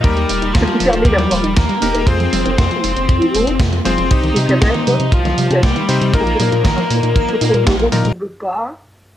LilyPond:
<<
  \new Staff \with { instrumentName = "Electric grand piano" } { \time 4/4 \key ees \major \tempo 4 = 118 <bes ees' g' bes'>2.~ <bes ees' g' bes'>8 <bes ees' g' bes'>8 | <c' f' aes' c''>2.~ <c' f' aes' c''>8 <c' f' aes' c''>8 | <c' ees' g' c''>2.~ <c' ees' g' c''>8 <c' ees' g' c''>8 | <bes ees' f' bes'>2.~ <bes ees' f' bes'>8 <bes ees' f' bes'>8 | }
  \new Staff \with { instrumentName = "Lead electric guitar" } { \time 4/4 \key ees \major <g g'>4 <f f'>4 <g g'>4 <bes bes'>4 | <c' c''>4 <c' c''>2 r8 <c' c''>8 | <ees' ees''>4 <ees' ees''>4 <f f'>4 <g g'>4 | <bes bes'>4 <bes bes'>2 r4 | }
  \new Staff \with { instrumentName = "Synth arpeggio sound" } { \clef bass \time 4/4 \key ees \major ees16 g16 bes16 ees'16 ees16 g16 bes16 ees'16 ees16 g16 bes16 ees'16 ees16 g16 bes16 ees'16 | c16 f16 aes16 c'16 c16 f16 aes16 c'16 c16 f16 aes16 c'16 c16 f16 aes16 c'16 | c16 ees16 g16 c'16 c16 ees16 g16 c'16 c16 ees16 g16 c'16 c16 ees16 g16 c'16 | ees16 f16 bes16 ees'16 ees16 f16 bes16 ees'16 ees16 f16 ees'16 bes'16 ees'16 f16 ees16 f16 | }
  \new Staff \with { instrumentName = "Analog synth bass" } { \clef bass \time 4/4 \key ees \major ees,8 ees,,16 ees,,16 ees,16 r16 ees,,16 ees,,16 ees,8 ees,,16 ees,,16 ees,16 r16 ees,,16 ees,,16 | f,8 f,,16 f,,16 f,16 r16 f,,16 f,,16 f,16 r16 f,,16 f,,16 f,8 f,,16 f,,16 | c,8 c16 c16 c,16 r16 c16 c16 c,8 c16 c16 c,16 r16 c16 c16 | bes,,8 bes,16 bes,16 bes,,16 r16 bes,16 bes,16 bes,,16 r16 bes,16 bes,16 bes,,8 bes,16 bes,16 | }
  \new DrumStaff \with { instrumentName = "Drums" } \drummode { \time 4/4 <hh bd>16 hh16 hho16 hh16 <hh bd sn>16 hh16 <hho tommh>16 hh16 <hh bd>16 <hh sn tommh>16 hho16 hh16 <hh bd sn>16 hh16 hho16 hh16 | <hh bd>16 hh16 <hho tommh>16 hh16 <hh bd sn>16 hh16 hho16 hh16 <hh bd>16 hh16 hho16 hh16 <hh bd sn>16 hh16 <hho tommh>16 hh16 | <hh bd>16 hh16 hho16 hh16 <hh bd sn>16 hh16 <hho tommh>16 hh16 <hh bd>16 <hh sn tommh>16 hho16 hh16 <hh bd sn>16 hh16 hho16 hh16 | <hh bd>16 hh16 <hho tommh>16 hh16 <hh bd sn>16 hh16 hho16 hh16 <hh bd>16 hh16 hho16 hh16 <hh bd sn>16 hh16 <hho tommh>16 hh16 | }
>>